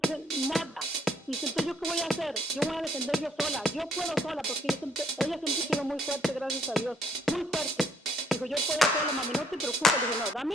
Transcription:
\new DrumStaff \with { instrumentName = "Drums" } \drummode { \time 4/4 \tempo 4 = 116 <hh bd>8 hho16 hh16 <hh bd>8 hho16 hh16 <hh bd>8 hho16 hh16 <hh bd>8 hho16 hh16 | <hh bd>8 hho16 hh16 <hh bd>8 hho16 hh16 <hh bd>8 <hho bd>16 hh16 <hh bd>8 hho16 hh16 | <hh bd>8 hho16 hh16 <hh bd>8 hho16 hh16 <hh bd>8 hho16 hh16 <hh bd>8 hho16 hh16 | <hh bd>8 hho16 hh16 <hh bd>8 hho16 hh16 <hh bd>8 <hho bd>16 hh16 <hh bd>8 hho16 hh16 |
<hh bd>8 hho16 hh16 <hc hh bd>8 hho16 hh16 <hh bd>8 hho16 hh16 <hc hh bd>8 hho16 hh16 | }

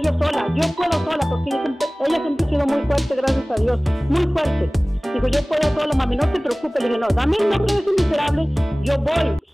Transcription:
<<
  \new Staff \with { instrumentName = "Synth bell" } { \time 4/4 \key d \major \tempo 4 = 102 r8 a''16 r8 b''16 b''16 r16 a''16 r16 g''16 r16 b''16 r16 b''16 r16 | r1 | r1 | r1 | }
  \new Staff \with { instrumentName = "Grand piano" } { \time 4/4 \key d \major r8 <b e' g'>8 r8 <b e' g'>8 r8 <b e' g'>8 r8 <b e' fis'>8 | r8 <a d' e'>8 r8 <a d' e'>8 r8 <a d' e'>8 r8 <a d' e'>8 | r8 <bes d' g'>8 r8 <bes d' g' a''>8 g''8 <bes d' g' fis''>8 e''8 <bes d' g' d''>8 | r8 <a d' e'>8 r8 <a d' e'>8 r8 <a d' e'>8 r8 <a d' e'>8 | }
  \new Staff \with { instrumentName = "Analog synth bass" } { \clef bass \time 4/4 \key d \major e,8 r16 e,8 r16 fis,16 r16 e,8 r4. | d,8 r16 b,,8 r16 cis,16 r16 d,8. cis,8. d,8 | g,,8 r16 g,,8 r16 a,,16 r16 g,,8 r4. | d,8 r16 b,,8 r16 cis,16 r16 d,8. cis,8. d,8 | }
  \new DrumStaff \with { instrumentName = "Drums" } \drummode { \time 4/4 hh8 hh8 <hh sn>8 <hh sn>8 hh8 hh16 ss16 <hh sn>8 hh8 | <hh bd>8 hh8 <hh sn>8 <hh bd sn>8 <hh bd>8 <hh bd>8 hh8 hh8 | <hh bd>8 hh8 <hh sn>8 <hh bd sn>8 <hh bd>8 <hh bd>8 <hh sn>8 hh8 | <hh bd>8 hh8 <hh sn>8 <hh bd sn>8 <hh bd>8 <hh bd>8 hh8 hh8 | }
>>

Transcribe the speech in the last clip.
yo sola. Yo puedo sola porque ella siempre, ella siempre ha sido muy fuerte, gracias a Dios. Muy fuerte. Dijo, yo puedo sola, mami, no te preocupes. Le dije, no, dame el nombre de ese miserable, yo voy.